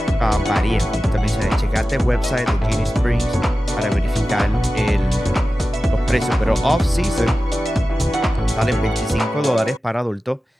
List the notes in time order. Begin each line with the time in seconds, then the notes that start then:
Already playing: B4 C#6
0.08 A1 E5, kick, closed hi-hat, shaker
0.22 E3 D4 E4 G4 B4 E5
0.32 D1, open hi-hat, shaker
0.45 E3 D4 E4 G4 B4 F#5, closed hi-hat, shaker
0.55 kick, clap, closed hi-hat, shaker
0.69 A1 A2 C#4 E4 G4 A4 F#5
0.80 open hi-hat, shaker
0.93 A1 E5, closed hi-hat, shaker
1.04 A1 A2 C#4 E4 G4 A4 C#5, kick, closed hi-hat, shaker
1.18 F#5
1.28 open hi-hat, shaker
1.41 E1 A2 C#4 E4 G4 A4 B4, closed hi-hat, shaker
1.51 kick, clap, closed hi-hat, shaker
1.76 A2 C#4 E4 G4 A4 C#5, kick, open hi-hat, shaker
1.89 closed hi-hat, shaker
2.00 C#2, kick, closed hi-hat, shaker
2.13 A2 C#4 E4 G4 A4 E5
2.24 E5, open hi-hat, shaker
2.37 closed hi-hat, shaker
2.47 kick, clap, closed hi-hat, shaker
2.61 A2 C#4 E4 G4 A4 E5
2.72 G1, open hi-hat, shaker
2.85 open hi-hat, shaker
2.96 B1 B2 D4 F#4 A4 B4 D5 C#6, kick, closed hi-hat, shaker
3.20 open hi-hat, shaker
3.33 F#1 B2 D4 F#4 A4 B4 C#5, closed hi-hat, shaker
3.43 kick, clap, closed hi-hat, shaker
3.68 B2 D4 F#4 A4 B4 D5, open hi-hat, shaker
3.81 E5, closed hi-hat, shaker
3.92 E2 E5, kick, closed hi-hat, shaker
4.05 B2 D4 F#4 A4 B4 E5
4.16 A1, open hi-hat, shaker
4.29 B2 D4 F#4 A4 B4 F#5, closed hi-hat, shaker
4.39 kick, clap, closed hi-hat, shaker
4.53 B1 B2 D4 F#4 A4 B4 F#5
4.64 open hi-hat, shaker
4.77 B1 A5, closed hi-hat, shaker
4.87 B1 B2 D4 F#4 A4 B4 D5 A5, kick, closed hi-hat, shaker
5.12 open hi-hat, shaker
5.25 F#1 B2 D4 F#4 A4 B4 C#5, closed hi-hat, shaker
5.35 kick, clap, closed hi-hat, shaker
5.60 B2 D4 F#4 A4 B4 D5, kick, open hi-hat, shaker
5.73 E5, closed hi-hat, shaker
5.84 E2 E5, kick, closed hi-hat, shaker
5.97 B2 D4 F#4 A4 B4 E5
6.08 A1, open hi-hat, shaker
6.21 B2 D4 F#4 A4 B4 F#5, closed hi-hat, shaker
6.31 kick, clap, closed hi-hat, shaker
6.46 B1 B2 D4 F#4 A4 B4 F#5
6.56 open hi-hat, shaker
6.70 B1, open hi-hat, shaker
6.80 E1 E3 D4 E4 G4 B4 D5, kick, closed hi-hat, shaker
7.04 open hi-hat, shaker
7.18 B1 E3 D4 E4 G4 B4 C#5, closed hi-hat, shaker
7.27 kick, clap, closed hi-hat, shaker
7.52 E3 D4 E4 G4 B4 D5, open hi-hat, shaker
7.66 E5, closed hi-hat, shaker
7.76 A1 E5, kick, closed hi-hat, shaker
7.89 E3 D4 E4 G4 B4 E5
8.00 D1, open hi-hat, shaker
8.14 E3 D4 E4 G4 B4 F#5, closed hi-hat, shaker
8.23 kick, clap, closed hi-hat, shaker
8.38 A1 A2 C#4 E4 G4 A4 F#5
8.48 open hi-hat, shaker
8.62 A1 E5, closed hi-hat, shaker
8.72 A1 A2 C#4 E4 G4 A4 C#5, closed hi-hat, shaker
8.86 F#5
8.96 open hi-hat, shaker
9.10 E1 A2 C#4 E4 G4 A4 B4, closed hi-hat, shaker
9.19 clap, closed hi-hat, shaker
9.44 F#3 C#4 E4 G4 A4 C#5, open hi-hat, shaker
9.58 closed hi-hat, shaker
9.68 closed hi-hat, shaker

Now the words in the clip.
ah, varían. Como te mencioné, checate el website de Genie Springs para verificar el, los precios. Pero off-season salen 25 dólares para adultos.